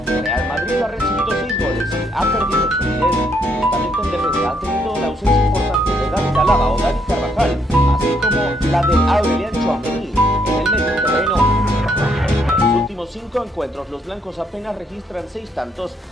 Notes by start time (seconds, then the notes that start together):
Already playing: F#1
0.06 B2 F#3 A3 D#4 F#4 B4 G6
0.26 A6
0.36 E2 E3 G3 B3 D4 E4 G4 B4
0.57 G6
0.68 E3 G3 B3 D4 E4 G4 B4
0.97 B1 E3 G3 B3 D4 E4 G4 B4 E6
1.19 D6
1.29 E3 G3 B3 D4 E4 G4 B4 G6
1.49 A6
1.59 A1 E3 G3 C4 E4 A4
1.80 G6
1.90 E3 G3 C4 E4 A4
2.19 E1 E3 G3 C4 E4 A4 E6
2.40 D6
2.50 E3 G3 C4 E4 A4 E6
2.71 F#6
2.81 B1 B2 D#3 F#3 A3 B3 D#4 F#4 A4
3.02 B5
3.13 B2 D#3 F#3 A3 B3 D#4 F#4 A4
3.32 A5
3.41 F#1 B2 D#3 F#3 A3 B3 D#4 F#4 A4
3.63 B5
3.73 B2 D#3 F#3 A3 B3 D#4 F#4 A4
3.94 D6
4.03 E2 E3 G3 B3 D4 E4 G4 B4
4.19 D6
4.24 E6
4.33 E3 G3 B3 D4 E4 G4 B4 D6
4.63 D#2 D#3 A#3 C#4 G4 A#4
4.68 G5
4.96 D#3 A#3 C#4 G4 A#4
5.25 G#1 D#3 F#3 B3 D#4 G#4 G#5
5.56 A#1 D#3 F#3 B3 D#4 G#4
5.74 D#6
5.86 G#1 D#3 F#3 B3 D#4 G#4
6.16 F#1 D#3 F#3 B3 D#4 G#4
6.35 C#6
6.46 E1 E3 G#3 B3 D#4 G#4 B5
6.78 E3 G#3 B3 D#4 G#4
7.08 A#1 E3 G#3 B3 D#4 G#4
7.38 B1 E3 G#3 B3 D#4 G#4
7.70 C#2 C#3 E3 G#3 B3 C#4 E4 G#4
7.74 B5
7.99 A#1 C#3 E3 G#3 B3 C#4 E4 G#4
8.23 F#6
8.31 B1 C#3 E3 G#3 B3 C#4 E4 G#4
8.61 C#2 C#3 E3 G#3 B3 C#4 E4 G#4
8.83 E6
8.92 D#2 D#3 A#3 C#4 G4 A#4
8.96 D#6
9.23 D#3 A#3 C#4 G4 A#4
9.52 A#1 D#3 A#3 C#4 G4 A#4
9.83 D#3 A#3 C#4 G4 A#4
10.13 G#1 D#3 F#3 B3 D#4 G#4 B5
10.46 D#3 F#3 B3 D#4 G#4
10.66 F#6
10.74 D#2 D#3 F#3 B3 D#4 G#4
10.88 G#6
10.97 F#6
11.05 D#3 F#3 B3 D#4 G#4 E6
11.15 F#6
11.27 D#6
11.35 G#1 C#3 G#3 B3 E4 G#4
11.39 B5
11.69 C#3 G#3 B3 E4 G#4
11.88 F#6
11.96 C#2 C#3 G#3 B3 E4 G#4
12.28 C#3 G#3 B3 E4 G#4
12.49 E6
12.58 A#1 D3 F3 G#3 A#3 D4 F4 G#4 A#4 G#5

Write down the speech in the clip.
Real Madrid ha recibido seis goles y ha perdido solidez Justamente en defensa ha tenido la ausencia importante de David Alaba o Dani Carvajal, así como la de Aurelian Chouameni en el medio terreno. En los últimos cinco encuentros, los blancos apenas registran seis tantos,